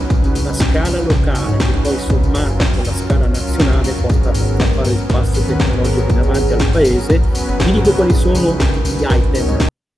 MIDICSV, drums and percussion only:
0, 0, Header, 1, 2, 480
1, 0, Start_track
1, 0, Tempo, 500000
1, 94, Time_signature, 4, 2, 24, 8
1, 9300, End_track
2, 0, Start_track
2, 0, Title_t, "Drums"
2, 98, Note_on_c, 9, 36, 118
2, 98, Note_on_c, 9, 42, 61
2, 102, Note_on_c, 9, 54, 43
2, 194, Note_off_c, 9, 36, 0
2, 194, Note_off_c, 9, 42, 0
2, 198, Note_off_c, 9, 54, 0
2, 229, Note_on_c, 9, 42, 37
2, 233, Note_on_c, 9, 54, 30
2, 325, Note_off_c, 9, 42, 0
2, 329, Note_off_c, 9, 54, 0
2, 339, Note_on_c, 9, 46, 101
2, 343, Note_on_c, 9, 54, 73
2, 435, Note_off_c, 9, 46, 0
2, 439, Note_off_c, 9, 54, 0
2, 474, Note_on_c, 9, 54, 28
2, 570, Note_off_c, 9, 54, 0
2, 576, Note_on_c, 9, 42, 63
2, 577, Note_on_c, 9, 36, 110
2, 578, Note_on_c, 9, 38, 120
2, 580, Note_on_c, 9, 54, 43
2, 672, Note_off_c, 9, 42, 0
2, 673, Note_off_c, 9, 36, 0
2, 674, Note_off_c, 9, 38, 0
2, 676, Note_off_c, 9, 54, 0
2, 710, Note_on_c, 9, 42, 37
2, 714, Note_on_c, 9, 54, 28
2, 806, Note_off_c, 9, 42, 0
2, 810, Note_off_c, 9, 54, 0
2, 816, Note_on_c, 9, 46, 111
2, 820, Note_on_c, 9, 54, 75
2, 912, Note_off_c, 9, 46, 0
2, 916, Note_off_c, 9, 54, 0
2, 950, Note_on_c, 9, 42, 36
2, 954, Note_on_c, 9, 54, 30
2, 1046, Note_off_c, 9, 42, 0
2, 1050, Note_off_c, 9, 54, 0
2, 1056, Note_on_c, 9, 36, 120
2, 1056, Note_on_c, 9, 42, 58
2, 1058, Note_on_c, 9, 38, 60
2, 1060, Note_on_c, 9, 54, 41
2, 1152, Note_off_c, 9, 36, 0
2, 1152, Note_off_c, 9, 42, 0
2, 1154, Note_off_c, 9, 38, 0
2, 1156, Note_off_c, 9, 54, 0
2, 1188, Note_on_c, 9, 42, 39
2, 1284, Note_off_c, 9, 42, 0
2, 1295, Note_on_c, 9, 46, 104
2, 1299, Note_on_c, 9, 54, 70
2, 1391, Note_off_c, 9, 46, 0
2, 1395, Note_off_c, 9, 54, 0
2, 1428, Note_on_c, 9, 42, 35
2, 1432, Note_on_c, 9, 54, 30
2, 1524, Note_off_c, 9, 42, 0
2, 1528, Note_off_c, 9, 54, 0
2, 1534, Note_on_c, 9, 42, 62
2, 1536, Note_on_c, 9, 36, 107
2, 1537, Note_on_c, 9, 38, 116
2, 1538, Note_on_c, 9, 54, 38
2, 1630, Note_off_c, 9, 42, 0
2, 1632, Note_off_c, 9, 36, 0
2, 1633, Note_off_c, 9, 38, 0
2, 1634, Note_off_c, 9, 54, 0
2, 1667, Note_on_c, 9, 42, 36
2, 1763, Note_off_c, 9, 42, 0
2, 1773, Note_on_c, 9, 46, 110
2, 1777, Note_on_c, 9, 54, 74
2, 1869, Note_off_c, 9, 46, 0
2, 1873, Note_off_c, 9, 54, 0
2, 1905, Note_on_c, 9, 42, 38
2, 1909, Note_on_c, 9, 54, 29
2, 2001, Note_off_c, 9, 42, 0
2, 2005, Note_off_c, 9, 54, 0
2, 2012, Note_on_c, 9, 42, 62
2, 2016, Note_on_c, 9, 36, 116
2, 2016, Note_on_c, 9, 54, 45
2, 2108, Note_off_c, 9, 42, 0
2, 2112, Note_off_c, 9, 36, 0
2, 2112, Note_off_c, 9, 54, 0
2, 2145, Note_on_c, 9, 42, 37
2, 2149, Note_on_c, 9, 54, 31
2, 2241, Note_off_c, 9, 42, 0
2, 2245, Note_off_c, 9, 54, 0
2, 2254, Note_on_c, 9, 46, 107
2, 2258, Note_on_c, 9, 54, 74
2, 2350, Note_off_c, 9, 46, 0
2, 2354, Note_off_c, 9, 54, 0
2, 2391, Note_on_c, 9, 54, 29
2, 2487, Note_off_c, 9, 54, 0
2, 2494, Note_on_c, 9, 42, 58
2, 2495, Note_on_c, 9, 36, 106
2, 2497, Note_on_c, 9, 38, 117
2, 2498, Note_on_c, 9, 54, 42
2, 2590, Note_off_c, 9, 42, 0
2, 2591, Note_off_c, 9, 36, 0
2, 2593, Note_off_c, 9, 38, 0
2, 2594, Note_off_c, 9, 54, 0
2, 2627, Note_on_c, 9, 46, 59
2, 2631, Note_on_c, 9, 54, 28
2, 2723, Note_off_c, 9, 46, 0
2, 2727, Note_off_c, 9, 54, 0
2, 2733, Note_on_c, 9, 46, 111
2, 2737, Note_on_c, 9, 54, 75
2, 2829, Note_off_c, 9, 46, 0
2, 2833, Note_off_c, 9, 54, 0
2, 2866, Note_on_c, 9, 42, 37
2, 2870, Note_on_c, 9, 54, 31
2, 2962, Note_off_c, 9, 42, 0
2, 2966, Note_off_c, 9, 54, 0
2, 2974, Note_on_c, 9, 42, 61
2, 2975, Note_on_c, 9, 36, 122
2, 2978, Note_on_c, 9, 54, 42
2, 3070, Note_off_c, 9, 42, 0
2, 3071, Note_off_c, 9, 36, 0
2, 3074, Note_off_c, 9, 54, 0
2, 3104, Note_on_c, 9, 42, 36
2, 3200, Note_off_c, 9, 42, 0
2, 3210, Note_on_c, 9, 46, 100
2, 3214, Note_on_c, 9, 54, 73
2, 3306, Note_off_c, 9, 46, 0
2, 3310, Note_off_c, 9, 54, 0
2, 3343, Note_on_c, 9, 42, 36
2, 3347, Note_on_c, 9, 54, 31
2, 3439, Note_off_c, 9, 42, 0
2, 3443, Note_off_c, 9, 54, 0
2, 3451, Note_on_c, 9, 42, 60
2, 3454, Note_on_c, 9, 36, 103
2, 3454, Note_on_c, 9, 38, 107
2, 3455, Note_on_c, 9, 54, 40
2, 3547, Note_off_c, 9, 42, 0
2, 3550, Note_off_c, 9, 36, 0
2, 3550, Note_off_c, 9, 38, 0
2, 3551, Note_off_c, 9, 54, 0
2, 3582, Note_on_c, 9, 42, 35
2, 3678, Note_off_c, 9, 42, 0
2, 3688, Note_on_c, 9, 46, 107
2, 3692, Note_on_c, 9, 54, 77
2, 3784, Note_off_c, 9, 46, 0
2, 3788, Note_off_c, 9, 54, 0
2, 3822, Note_on_c, 9, 42, 35
2, 3826, Note_on_c, 9, 54, 30
2, 3918, Note_off_c, 9, 42, 0
2, 3922, Note_off_c, 9, 54, 0
2, 3931, Note_on_c, 9, 42, 61
2, 3934, Note_on_c, 9, 36, 113
2, 3934, Note_on_c, 9, 54, 46
2, 4027, Note_off_c, 9, 42, 0
2, 4030, Note_off_c, 9, 36, 0
2, 4030, Note_off_c, 9, 54, 0
2, 4064, Note_on_c, 9, 42, 37
2, 4068, Note_on_c, 9, 54, 31
2, 4160, Note_off_c, 9, 42, 0
2, 4164, Note_off_c, 9, 54, 0
2, 4171, Note_on_c, 9, 46, 102
2, 4175, Note_on_c, 9, 54, 78
2, 4267, Note_off_c, 9, 46, 0
2, 4271, Note_off_c, 9, 54, 0
2, 4305, Note_on_c, 9, 42, 35
2, 4309, Note_on_c, 9, 54, 31
2, 4401, Note_off_c, 9, 42, 0
2, 4405, Note_off_c, 9, 54, 0
2, 4412, Note_on_c, 9, 42, 61
2, 4414, Note_on_c, 9, 36, 104
2, 4414, Note_on_c, 9, 38, 106
2, 4416, Note_on_c, 9, 54, 44
2, 4508, Note_off_c, 9, 42, 0
2, 4510, Note_off_c, 9, 36, 0
2, 4510, Note_off_c, 9, 38, 0
2, 4512, Note_off_c, 9, 54, 0
2, 4544, Note_on_c, 9, 42, 36
2, 4548, Note_on_c, 9, 54, 31
2, 4640, Note_off_c, 9, 42, 0
2, 4644, Note_off_c, 9, 54, 0
2, 4651, Note_on_c, 9, 46, 100
2, 4655, Note_on_c, 9, 54, 80
2, 4747, Note_off_c, 9, 46, 0
2, 4751, Note_off_c, 9, 54, 0
2, 4785, Note_on_c, 9, 42, 36
2, 4789, Note_on_c, 9, 54, 33
2, 4881, Note_off_c, 9, 42, 0
2, 4885, Note_off_c, 9, 54, 0
2, 4892, Note_on_c, 9, 42, 61
2, 4894, Note_on_c, 9, 36, 121
2, 4894, Note_on_c, 9, 38, 55
2, 4896, Note_on_c, 9, 54, 43
2, 4988, Note_off_c, 9, 42, 0
2, 4990, Note_off_c, 9, 36, 0
2, 4990, Note_off_c, 9, 38, 0
2, 4992, Note_off_c, 9, 54, 0
2, 5025, Note_on_c, 9, 42, 37
2, 5121, Note_off_c, 9, 42, 0
2, 5130, Note_on_c, 9, 46, 103
2, 5134, Note_on_c, 9, 54, 72
2, 5226, Note_off_c, 9, 46, 0
2, 5230, Note_off_c, 9, 54, 0
2, 5268, Note_on_c, 9, 54, 31
2, 5364, Note_off_c, 9, 54, 0
2, 5372, Note_on_c, 9, 42, 61
2, 5374, Note_on_c, 9, 36, 96
2, 5374, Note_on_c, 9, 38, 108
2, 5376, Note_on_c, 9, 54, 43
2, 5468, Note_off_c, 9, 42, 0
2, 5470, Note_off_c, 9, 36, 0
2, 5470, Note_off_c, 9, 38, 0
2, 5472, Note_off_c, 9, 54, 0
2, 5504, Note_on_c, 9, 42, 37
2, 5600, Note_off_c, 9, 42, 0
2, 5611, Note_on_c, 9, 46, 109
2, 5615, Note_on_c, 9, 54, 82
2, 5707, Note_off_c, 9, 46, 0
2, 5711, Note_off_c, 9, 54, 0
2, 5744, Note_on_c, 9, 42, 34
2, 5748, Note_on_c, 9, 54, 32
2, 5840, Note_off_c, 9, 42, 0
2, 5844, Note_off_c, 9, 54, 0
2, 5851, Note_on_c, 9, 42, 64
2, 5854, Note_on_c, 9, 36, 107
2, 5855, Note_on_c, 9, 54, 46
2, 5947, Note_off_c, 9, 42, 0
2, 5950, Note_off_c, 9, 36, 0
2, 5951, Note_off_c, 9, 54, 0
2, 5983, Note_on_c, 9, 42, 37
2, 5987, Note_on_c, 9, 54, 33
2, 6079, Note_off_c, 9, 42, 0
2, 6083, Note_off_c, 9, 54, 0
2, 6090, Note_on_c, 9, 46, 99
2, 6094, Note_on_c, 9, 54, 78
2, 6186, Note_off_c, 9, 46, 0
2, 6190, Note_off_c, 9, 54, 0
2, 6223, Note_on_c, 9, 42, 36
2, 6227, Note_on_c, 9, 54, 33
2, 6319, Note_off_c, 9, 42, 0
2, 6323, Note_off_c, 9, 54, 0
2, 6331, Note_on_c, 9, 42, 62
2, 6334, Note_on_c, 9, 36, 101
2, 6334, Note_on_c, 9, 38, 112
2, 6335, Note_on_c, 9, 54, 45
2, 6427, Note_off_c, 9, 42, 0
2, 6430, Note_off_c, 9, 36, 0
2, 6430, Note_off_c, 9, 38, 0
2, 6431, Note_off_c, 9, 54, 0
2, 6463, Note_on_c, 9, 46, 56
2, 6467, Note_on_c, 9, 54, 31
2, 6559, Note_off_c, 9, 46, 0
2, 6563, Note_off_c, 9, 54, 0
2, 6571, Note_on_c, 9, 46, 100
2, 6575, Note_on_c, 9, 54, 80
2, 6667, Note_off_c, 9, 46, 0
2, 6671, Note_off_c, 9, 54, 0
2, 6706, Note_on_c, 9, 42, 39
2, 6710, Note_on_c, 9, 54, 33
2, 6802, Note_off_c, 9, 42, 0
2, 6806, Note_off_c, 9, 54, 0
2, 6813, Note_on_c, 9, 42, 62
2, 6814, Note_on_c, 9, 36, 116
2, 6817, Note_on_c, 9, 54, 43
2, 6909, Note_off_c, 9, 42, 0
2, 6910, Note_off_c, 9, 36, 0
2, 6913, Note_off_c, 9, 54, 0
2, 6946, Note_on_c, 9, 42, 40
2, 7042, Note_off_c, 9, 42, 0
2, 7054, Note_on_c, 9, 46, 97
2, 7058, Note_on_c, 9, 54, 82
2, 7150, Note_off_c, 9, 46, 0
2, 7154, Note_off_c, 9, 54, 0
2, 7187, Note_on_c, 9, 42, 38
2, 7191, Note_on_c, 9, 54, 34
2, 7283, Note_off_c, 9, 42, 0
2, 7287, Note_off_c, 9, 54, 0
2, 7294, Note_on_c, 9, 36, 95
2, 7294, Note_on_c, 9, 42, 63
2, 7297, Note_on_c, 9, 38, 110
2, 7298, Note_on_c, 9, 54, 43
2, 7390, Note_off_c, 9, 36, 0
2, 7390, Note_off_c, 9, 42, 0
2, 7393, Note_off_c, 9, 38, 0
2, 7394, Note_off_c, 9, 54, 0
2, 7428, Note_on_c, 9, 42, 37
2, 7524, Note_off_c, 9, 42, 0
2, 7533, Note_on_c, 9, 46, 107
2, 7537, Note_on_c, 9, 54, 82
2, 7629, Note_off_c, 9, 46, 0
2, 7633, Note_off_c, 9, 54, 0
2, 7667, Note_on_c, 9, 42, 38
2, 7670, Note_on_c, 9, 54, 33
2, 7763, Note_off_c, 9, 42, 0
2, 7766, Note_off_c, 9, 54, 0
2, 7773, Note_on_c, 9, 42, 68
2, 7775, Note_on_c, 9, 36, 109
2, 7777, Note_on_c, 9, 54, 49
2, 7869, Note_off_c, 9, 42, 0
2, 7871, Note_off_c, 9, 36, 0
2, 7873, Note_off_c, 9, 54, 0
2, 7906, Note_on_c, 9, 42, 42
2, 7909, Note_on_c, 9, 54, 33
2, 8002, Note_off_c, 9, 42, 0
2, 8005, Note_off_c, 9, 54, 0
2, 8013, Note_on_c, 9, 46, 97
2, 8017, Note_on_c, 9, 54, 83
2, 8109, Note_off_c, 9, 46, 0
2, 8113, Note_off_c, 9, 54, 0
2, 8147, Note_on_c, 9, 42, 39
2, 8151, Note_on_c, 9, 54, 34
2, 8243, Note_off_c, 9, 42, 0
2, 8247, Note_off_c, 9, 54, 0
2, 8255, Note_on_c, 9, 36, 101
2, 8256, Note_on_c, 9, 42, 66
2, 8258, Note_on_c, 9, 38, 115
2, 8259, Note_on_c, 9, 54, 48
2, 8351, Note_off_c, 9, 36, 0
2, 8352, Note_off_c, 9, 42, 0
2, 8354, Note_off_c, 9, 38, 0
2, 8355, Note_off_c, 9, 54, 0
2, 8388, Note_on_c, 9, 42, 39
2, 8392, Note_on_c, 9, 54, 33
2, 8484, Note_off_c, 9, 42, 0
2, 8488, Note_off_c, 9, 54, 0
2, 8495, Note_on_c, 9, 46, 105
2, 8499, Note_on_c, 9, 54, 84
2, 8591, Note_off_c, 9, 46, 0
2, 8595, Note_off_c, 9, 54, 0
2, 8627, Note_on_c, 9, 42, 40
2, 8631, Note_on_c, 9, 54, 34
2, 8723, Note_off_c, 9, 42, 0
2, 8727, Note_off_c, 9, 54, 0
2, 8736, Note_on_c, 9, 36, 114
2, 8736, Note_on_c, 9, 42, 62
2, 8738, Note_on_c, 9, 38, 55
2, 8740, Note_on_c, 9, 54, 46
2, 8832, Note_off_c, 9, 36, 0
2, 8832, Note_off_c, 9, 42, 0
2, 8834, Note_off_c, 9, 38, 0
2, 8836, Note_off_c, 9, 54, 0
2, 8867, Note_on_c, 9, 42, 41
2, 8963, Note_off_c, 9, 42, 0
2, 8972, Note_on_c, 9, 46, 97
2, 8976, Note_on_c, 9, 54, 78
2, 9068, Note_off_c, 9, 46, 0
2, 9072, Note_off_c, 9, 54, 0
2, 9107, Note_on_c, 9, 42, 38
2, 9111, Note_on_c, 9, 54, 35
2, 9203, Note_off_c, 9, 42, 0
2, 9207, Note_off_c, 9, 54, 0
2, 9214, Note_on_c, 9, 42, 65
2, 9216, Note_on_c, 9, 36, 98
2, 9216, Note_on_c, 9, 38, 112
2, 9218, Note_on_c, 9, 54, 44
2, 9300, Note_off_c, 9, 36, 0
2, 9300, Note_off_c, 9, 38, 0
2, 9300, Note_off_c, 9, 42, 0
2, 9300, Note_off_c, 9, 54, 0
2, 9300, End_track
0, 0, End_of_file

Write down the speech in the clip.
in una scala locale che poi sommata con la scala nazionale porta a fa fare il passo tecnologico in avanti al paese, vi dico quali sono gli item,